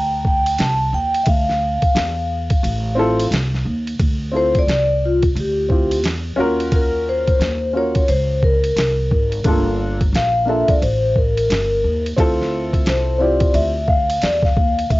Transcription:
Already playing: upright bass D2, vibraphone G5
0.25 vibraphone G5, kick
0.46 ride
0.58 upright bass C2, vibraphone A5, snare, hi-hat pedal, ride
0.93 upright bass D#2, vibraphone G5
1.14 ride
1.23 upright bass D2, vibraphone E5, kick, ride
1.28 vibraphone F5
1.49 snare
1.82 muted upright bass stroke, kick, ride
1.95 upright bass E2, snare, hi-hat pedal, ride
2.50 muted upright bass stroke, kick, ride
2.63 upright bass A1, ride
2.95 upright piano C4 E4 F4
2.99 upright piano A4
3.20 ride
3.31 upright bass C2, snare, hi-hat pedal, ride
3.54 snare
3.65 upright bass D#2
3.87 ride
3.99 upright bass D2, kick, ride
4.31 upright piano C4 E4 F4 A4
4.37 vibraphone C5
4.55 vibraphone D5, kick, ride
4.67 upright bass C2, snare, hi-hat pedal, ride
5.05 vibraphone F4
5.23 kick, ride
5.35 upright bass D2, ride
5.40 vibraphone G4
5.69 upright piano C4 E4 F4 G4, kick
5.91 ride
6.04 upright bass E2, snare, hi-hat pedal, ride
6.36 upright bass D#2, upright piano C#4 F4 F#4
6.40 upright piano A#4
6.60 ride
6.72 vibraphone A#4, kick, ride
7.09 vibraphone C5
7.27 kick, ride
7.39 upright bass D#2, snare, hi-hat pedal, ride
7.73 upright piano C#4 F4 F#4 A#4, vibraphone C#5
7.95 muted upright bass stroke, kick, ride
8.08 upright bass C#2, vibraphone C5, ride
8.43 vibraphone A#4, kick
8.64 ride
8.76 upright bass C2, snare, hi-hat pedal, ride
9.11 upright bass G#1, kick
9.32 ride
9.44 upright bass G1, upright piano A3 D4 F4, kick, ride
9.48 upright piano A#3 A4
10.01 kick, ride
10.13 upright bass A#1, vibraphone F5, snare, hi-hat pedal, ride
10.45 upright piano A#3 D4 F4 A4, vibraphone E5
10.68 vibraphone D5, muted upright bass stroke, kick, ride
10.82 upright bass A1, vibraphone C5, ride
11.16 vibraphone A#4, kick
11.37 vibraphone A#4, ride
11.50 upright bass G1, snare, hi-hat pedal, ride
11.84 upright bass D#2
12.06 ride
12.16 upright bass D2, upright piano C4 E4 F4 A4, kick, ride
12.41 snare
12.73 kick, ride
12.86 upright bass C2, vibraphone C5, snare, hi-hat pedal, ride
13.18 upright piano C4 E4 F4 G4, vibraphone D5
13.40 muted upright bass stroke, kick, ride
13.54 upright bass D2, vibraphone E5, ride
13.88 vibraphone F5, kick
14.10 ride
14.22 upright bass E2, vibraphone D5, snare, hi-hat pedal, ride
14.43 vibraphone F5, kick, snare
14.57 upright bass D#2, kick
14.79 ride
14.90 upright bass D2, vibraphone E5, kick, ride

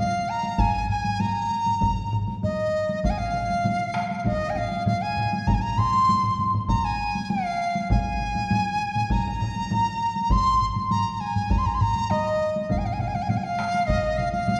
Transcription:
Already playing: dizi F5
0.29 dizi A#5
0.43 taiko high
0.58 dizi G#5, taiko, taiko mid, taiko high
0.89 dizi G#5, taiko mid
1.04 taiko mid, taiko high
1.20 dizi A#5, taiko mid, taiko high
1.50 taiko high
1.66 taiko mid, taiko high
1.81 taiko, taiko mid, taiko high
1.97 taiko mid
2.13 taiko mid
2.28 taiko high
2.43 dizi D#5, taiko mid, taiko high
2.89 taiko high
3.03 dizi F5, taiko, taiko low-mid, taiko high
3.10 dizi G#5
3.18 dizi F5, taiko low-mid
3.34 taiko low-mid
3.50 taiko high
3.64 taiko low-mid, taiko high
3.94 taiko rim, taiko high
4.11 taiko high
4.20 dizi F5
4.25 dizi D#5, taiko, taiko low-mid, taiko high
4.50 dizi G#5
4.55 dizi F5, taiko low-mid
4.72 taiko high
4.86 dizi F5, taiko low-mid, taiko high
5.02 dizi G#5
5.17 taiko low-mid
5.33 taiko high
5.47 dizi A#5, taiko, taiko low-mid, taiko mid, taiko high
5.54 dizi G#5
5.62 dizi A#5
5.78 dizi C6, taiko low-mid, taiko mid
5.94 taiko high
6.08 taiko low-mid, taiko mid, taiko high
6.23 taiko low-mid, taiko mid
6.39 taiko low-mid, taiko mid, taiko high
6.54 taiko low-mid, taiko mid, taiko high
6.68 dizi A#5, taiko, taiko low-mid, taiko mid, taiko high
6.85 dizi G#5
7.15 taiko high
7.30 dizi F5, taiko high
7.75 taiko high
7.90 dizi G#5, taiko, taiko low-mid, taiko high
8.20 taiko low-mid
8.35 taiko low-mid, taiko high
8.51 taiko low-mid, taiko high
8.96 taiko low-mid, taiko high
9.10 dizi A#5, taiko, taiko low-mid, taiko high
9.26 taiko low-mid
9.41 taiko low-mid
9.56 taiko high
9.71 taiko low-mid, taiko high
10.16 taiko high
10.30 dizi C6, taiko, taiko mid, taiko high
10.61 taiko mid
10.76 taiko mid, taiko high
10.91 dizi A#5, taiko mid, taiko high
11.14 dizi A#5
11.20 dizi G#5, taiko high
11.36 taiko mid, taiko high
11.50 dizi A#5, taiko, taiko mid, taiko high
11.58 dizi C6
11.66 dizi A#5, taiko mid
11.74 dizi C6
11.81 dizi A#5, taiko mid
11.96 taiko high
12.10 dizi D#5, taiko mid, taiko high
12.56 taiko high
12.69 dizi F5, taiko, taiko low-mid, taiko high
12.78 dizi G#5
12.85 dizi F5, taiko low-mid
12.93 dizi G#5
12.99 dizi F5, taiko low-mid
13.08 dizi G#5
13.15 dizi F5, taiko high
13.22 dizi G#5
13.28 dizi F5, taiko low-mid, taiko high
13.37 dizi G#5
13.45 dizi F5
13.59 taiko rim, taiko high
13.74 taiko high
13.87 dizi D#5, taiko, taiko low-mid, taiko high
14.17 dizi F5, taiko low-mid
14.32 dizi F5, taiko high
14.48 taiko low-mid, taiko high

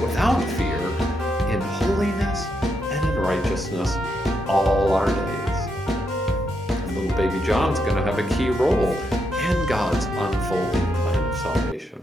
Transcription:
Already playing: picked electric bass D#2, clean electric guitar A#4
0.09 snare
0.18 picked electric bass F2, kick
0.28 snare
0.38 picked electric bass D2, clean electric guitar G4, snare
0.49 snare
0.57 picked electric bass D#2, clean electric guitar F4, trumpet A#4, kick, crash
0.79 clean electric guitar G4, open hi-hat
0.89 picked electric bass D#2
0.99 trumpet G4, clean electric guitar A#4, kick, snare, closed hi-hat
1.19 trumpet G4, clean electric guitar C5, open hi-hat
1.40 picked electric bass G2, kick, closed hi-hat
1.60 picked electric bass G2, trumpet F4, clean electric guitar A#4, open hi-hat
1.81 picked electric bass D#2, trumpet F4, kick, snare, closed hi-hat
2.01 picked electric bass D2, clean electric guitar G4, open hi-hat
2.21 picked electric bass C2, clean electric guitar F4, trumpet G4, kick, closed hi-hat
2.41 clean electric guitar G4, open hi-hat
2.52 picked electric bass C2
2.62 clean electric guitar A#4, kick, snare, closed hi-hat
2.82 trumpet C5, clean electric guitar C5, open hi-hat
3.03 picked electric bass D2, kick, closed hi-hat
3.23 picked electric bass C2, clean electric guitar A#4, open hi-hat
3.44 kick, snare, closed hi-hat
3.65 picked electric bass G#1, clean electric guitar G4, open hi-hat
3.85 picked electric bass A#1, clean electric guitar F4, trumpet A#4, kick, closed hi-hat
4.04 clean electric guitar G4, open hi-hat
4.15 picked electric bass A#1
4.25 trumpet G4, clean electric guitar A#4, kick, snare, closed hi-hat
4.46 trumpet G4, clean electric guitar C5, open hi-hat
4.66 picked electric bass D2, kick, closed hi-hat
4.86 picked electric bass D2, trumpet F4, clean electric guitar A#4, open hi-hat
5.07 picked electric bass A#1, kick, snare, closed hi-hat
5.26 picked electric bass G#1, clean electric guitar G4, open hi-hat
5.46 picked electric bass G1, clean electric guitar F4, trumpet A#4, kick, closed hi-hat
5.60 trumpet G#4
5.67 clean electric guitar G4, trumpet G4, open hi-hat
5.77 picked electric bass G1
5.86 clean electric guitar A#4, kick, snare, closed hi-hat
6.07 trumpet A#4, clean electric guitar C5, open hi-hat
6.28 picked electric bass G#1, kick, closed hi-hat
6.48 picked electric bass G1, clean electric guitar A#4, open hi-hat
6.69 kick, snare, closed hi-hat
6.88 picked electric bass D2, clean electric guitar G4, open hi-hat
7.09 picked electric bass D#2, clean electric guitar F4, trumpet A#4, kick, closed hi-hat
7.29 clean electric guitar G4, open hi-hat
7.39 picked electric bass D#2
7.49 trumpet G4, clean electric guitar A#4, kick, snare, closed hi-hat
7.70 trumpet G4, clean electric guitar C5, open hi-hat
7.90 picked electric bass G2, kick, closed hi-hat
8.10 picked electric bass G2, trumpet F4, clean electric guitar A#4, open hi-hat
8.30 picked electric bass D#2, trumpet F4, kick, snare, closed hi-hat
8.51 picked electric bass D2, clean electric guitar G4, open hi-hat
8.71 picked electric bass C2, clean electric guitar F4, trumpet G4, kick, closed hi-hat
8.91 clean electric guitar G4, open hi-hat
9.02 picked electric bass C2
9.11 clean electric guitar A#4, kick, snare, closed hi-hat
9.32 trumpet C5, clean electric guitar C5, open hi-hat
9.51 picked electric bass D2, kick, closed hi-hat
9.72 picked electric bass C2, clean electric guitar A#4, open hi-hat
9.92 trumpet G4, kick, snare, closed hi-hat
10.12 picked electric bass G#1, clean electric guitar G4, open hi-hat
10.32 picked electric bass A#1, trumpet F4, clean electric guitar F4, kick, closed hi-hat
10.52 clean electric guitar G4, open hi-hat
10.64 picked electric bass A#1
10.73 picked electric bass F2, trumpet G#4, clean electric guitar A#4, kick, snare, closed hi-hat
10.93 picked electric bass F2, clean electric guitar C5, open hi-hat
11.13 picked electric bass D2, trumpet A#4, kick, closed hi-hat
11.34 picked electric bass C2, clean electric guitar A#4, open hi-hat
11.55 picked electric bass A#1, kick, snare, closed hi-hat

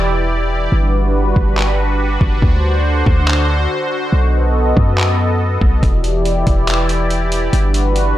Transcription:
Already playing: 808-style bass E1, analog synth pad E3 E4 G4 D5
0.72 808-style bass G1, analog synth pad G3 D4 F#4 B4
1.36 808-style bass G1, kick
1.57 clap
2.21 808-style bass G1, kick
2.42 808-style bass D2, analog synth pad D3 C5, kick
3.06 808-style bass D2, kick
3.28 clap
4.13 808-style bass B1, analog synth pad B3 A4 D#5
4.77 808-style bass F#2, kick
4.98 clap
5.61 808-style bass B1, kick
5.83 808-style bass E1, analog synth pad E3 E4 G4 D5, kick, closed hi-hat
6.04 closed hi-hat
6.25 closed hi-hat
6.47 808-style bass E1, kick, closed hi-hat
6.68 clap, closed hi-hat
6.89 closed hi-hat
7.11 closed hi-hat
7.32 closed hi-hat
7.53 808-style bass G1, analog synth pad G3 D4 F#4 B4, closed hi-hat
7.74 closed hi-hat
7.96 closed hi-hat

